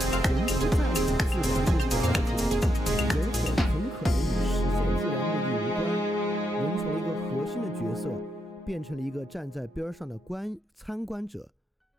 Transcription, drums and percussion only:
0.00 open hi-hat loud
0.00 ride medium
0.00 cabasa medium
0.13 closed hi-hat soft
0.13 cabasa soft
0.13 claves medium
0.24 finger snap loud
0.24 kick loud
0.24 closed hi-hat soft
0.24 ride medium
0.24 cabasa soft
0.48 open hi-hat medium
0.48 ride medium
0.48 cabasa medium
0.48 claves medium
0.61 closed hi-hat soft
0.61 cabasa soft
0.72 kick loud
0.72 closed hi-hat soft
0.72 ride medium
0.72 cabasa soft
0.95 open hi-hat loud
0.95 ride medium
0.95 cabasa loud
0.95 claves medium
1.07 closed hi-hat soft
1.07 cabasa soft
1.20 finger snap loud
1.20 kick loud
1.20 closed hi-hat soft
1.20 ride medium
1.20 cabasa medium
1.32 claves medium
1.44 open hi-hat medium
1.44 mid tom medium
1.44 ride medium
1.44 cabasa medium
1.55 closed hi-hat soft
1.55 mid tom medium
1.55 cabasa soft
1.66 kick loud
1.66 closed hi-hat soft
1.66 ride medium
1.66 cabasa medium
1.80 cabasa soft
1.80 claves medium
1.91 open hi-hat loud
1.91 ride medium
1.91 cabasa medium
2.04 closed hi-hat soft
2.04 cabasa soft
2.15 finger snap loud
2.15 kick loud
2.15 closed hi-hat soft
2.15 ride medium
2.15 cabasa medium
2.15 claves medium
2.26 cabasa soft
2.38 open hi-hat medium
2.38 ride medium
2.38 cabasa medium
2.51 closed hi-hat soft
2.51 mid tom medium
2.51 cabasa soft
2.62 kick loud
2.62 closed hi-hat soft
2.62 ride medium
2.62 cabasa medium
2.62 claves soft
2.75 cabasa soft
2.86 open hi-hat loud
2.86 mid tom medium
2.86 ride medium
2.86 cabasa medium
2.98 closed hi-hat soft
2.98 cabasa soft
2.98 claves medium
3.10 finger snap loud
3.10 kick loud
3.10 closed hi-hat soft
3.10 ride medium
3.10 cabasa medium
3.22 cabasa soft
3.34 open hi-hat medium
3.34 ride medium
3.34 cabasa medium
3.46 closed hi-hat soft
3.46 cabasa soft
3.46 claves medium
3.58 kick loud
3.58 snare medium
4.05 kick loud
4.05 crash medium

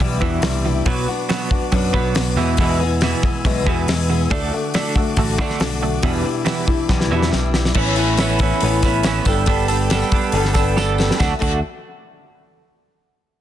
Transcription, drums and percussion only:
0.00 kick medium
0.00 open hi-hat soft
0.22 kick medium
0.42 snare loud
0.42 open hi-hat soft
0.86 kick loud
0.86 open hi-hat medium
1.29 snare loud
1.29 open hi-hat medium
1.51 kick medium
1.72 kick medium
1.72 open hi-hat medium
1.94 kick medium
2.15 snare loud
2.15 open hi-hat medium
2.57 kick loud
2.57 open hi-hat medium
3.01 snare medium
3.01 open hi-hat soft
3.23 kick medium
3.45 kick medium
3.45 open hi-hat soft
3.67 kick medium
3.88 snare loud
3.88 open hi-hat medium
4.31 kick loud
4.31 open hi-hat medium
4.74 snare loud
4.74 open hi-hat medium
4.96 kick medium
5.17 kick medium
5.17 open hi-hat medium
5.38 kick medium
5.50 snare soft
5.60 snare loud
5.60 open hi-hat medium
6.03 kick loud
6.03 open hi-hat medium
6.46 snare loud
6.46 open hi-hat medium
6.68 kick medium
6.89 kick medium
6.89 snare medium
7.01 snare medium
7.23 snare medium
7.33 snare medium
7.54 snare medium
7.65 snare medium
7.74 kick loud
7.74 crash loud
7.74 tambourine soft
7.86 tambourine soft
7.96 open hi-hat medium
7.96 tambourine medium
8.17 snare loud
8.17 open hi-hat medium
8.17 tambourine medium
8.30 tambourine medium
8.39 kick medium
8.39 open hi-hat medium
8.51 tambourine soft
8.61 open hi-hat medium
8.61 tambourine soft
8.83 kick medium
8.83 snare soft
8.83 open hi-hat medium
8.83 tambourine medium
9.03 snare loud
9.03 open hi-hat medium
9.03 tambourine loud
9.16 tambourine soft
9.25 kick medium
9.25 open hi-hat medium
9.25 tambourine medium
9.46 kick loud
9.46 open hi-hat medium
9.46 tambourine soft
9.60 tambourine soft
9.68 open hi-hat medium
9.68 tambourine medium
9.81 tambourine soft
9.90 snare loud
9.90 open hi-hat medium
9.90 tambourine loud
10.02 tambourine medium
10.12 kick medium
10.12 open hi-hat medium
10.23 tambourine soft
10.32 open hi-hat medium
10.32 tambourine soft
10.45 snare soft
10.54 kick medium
10.54 snare soft
10.54 open hi-hat medium
10.54 tambourine medium
10.77 snare medium
10.77 tambourine loud
10.98 snare medium
10.98 tambourine medium
11.11 snare medium
11.20 kick loud
11.20 snare medium
11.20 tambourine medium
11.42 kick loud
11.42 crash medium
11.42 tambourine medium

